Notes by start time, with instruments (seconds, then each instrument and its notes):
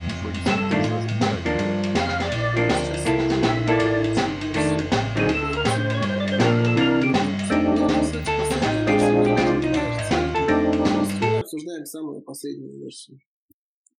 0.09 tonewheel organ F2, ride
0.34 ride
0.46 tonewheel organ G2, snare, hi-hat pedal, ride
0.50 tonewheel organ A4
0.71 hollow-body jazz guitar D#3 A3 D4, tonewheel organ F4, ride
0.83 tonewheel organ A2, ride
1.08 ride
1.21 tonewheel organ G#2, snare, hi-hat pedal, ride
1.33 tonewheel organ F2
1.45 tonewheel organ D#2, hollow-body jazz guitar F3 A#3 D4, ride
1.58 tonewheel organ G2, ride
1.83 ride
1.94 tonewheel organ F2, snare, hi-hat pedal, ride
2.00 tonewheel organ F5
2.08 snare
2.20 tonewheel organ D5, snare, ride
2.32 tonewheel organ A#1, ride
2.56 hollow-body jazz guitar F3 A#3 D4, ride
2.68 tonewheel organ D2, snare, hi-hat pedal, ride
2.94 ride
3.05 tonewheel organ C2, hollow-body jazz guitar A#3 E4 A4, ride
3.18 snare
3.30 snare, ride
3.43 tonewheel organ A#1, snare, hi-hat pedal, ride
3.47 tonewheel organ E5
3.67 hollow-body jazz guitar A#3 E4 A4, tonewheel organ D5, ride
3.80 tonewheel organ A1, ride
4.04 ride
4.16 tonewheel organ G1, snare, hi-hat pedal, ride
4.41 ride
4.54 tonewheel organ F1, hollow-body jazz guitar D#3 A3 D4, ride
4.79 ride
4.91 tonewheel organ A1, snare, hi-hat pedal, ride
5.15 hollow-body jazz guitar D3 F#3 C4 D#4, tonewheel organ G#4, ride
5.27 tonewheel organ D2, ride
5.35 tonewheel organ A4
5.53 tonewheel organ A#4, ride
5.64 tonewheel organ A2, snare, hi-hat pedal, ride
5.71 tonewheel organ C5
5.90 ride
5.94 tonewheel organ C#5
6.02 tonewheel organ G2, ride
6.09 tonewheel organ C5
6.20 tonewheel organ D5
6.27 ride
6.32 tonewheel organ C5
6.38 tonewheel organ A#2, hollow-body jazz guitar F3 A#3 D4, snare, hi-hat pedal, ride
6.44 tonewheel organ A#4
6.64 tonewheel organ A4, ride
6.76 tonewheel organ C3, hollow-body jazz guitar E3 A#3 D4, ride
6.81 tonewheel organ A#4
7.01 tonewheel organ G4, ride
7.14 tonewheel organ G2, snare, hi-hat pedal, ride
7.39 ride
7.50 tonewheel organ F2 A3 C4 D4 D#4 G4, ride
7.76 ride
7.88 tonewheel organ D#2, snare, hi-hat pedal, ride
8.13 ride
8.25 tonewheel organ D2, hollow-body jazz guitar A4, ride
8.38 snare
8.50 hollow-body jazz guitar C4, snare, ride
8.62 tonewheel organ A1, hollow-body jazz guitar D#4, snare, hi-hat pedal, ride
8.87 tonewheel organ G#3 C4 D4 F4 G#4, hollow-body jazz guitar G4, ride
8.99 tonewheel organ A#1, hollow-body jazz guitar G#4, ride
9.24 hollow-body jazz guitar G4, ride
9.36 tonewheel organ C2 G#3 C4 D4 F4 G4, hollow-body jazz guitar F4, snare, hi-hat pedal, ride
9.62 hollow-body jazz guitar D#4, ride
9.73 tonewheel organ D2, hollow-body jazz guitar D4, ride
9.85 tonewheel organ A#1
9.98 tonewheel organ G#1, hollow-body jazz guitar D#4, ride
10.11 tonewheel organ D#2, hollow-body jazz guitar F4, snare, hi-hat pedal, ride
10.35 tonewheel organ D#2, hollow-body jazz guitar A4, ride
10.48 tonewheel organ F2 A3 C4 D4 D#4 G4, ride
10.73 ride
10.85 tonewheel organ G2, snare, hi-hat pedal, ride
11.09 ride
11.22 tonewheel organ A2, hollow-body jazz guitar A4, ride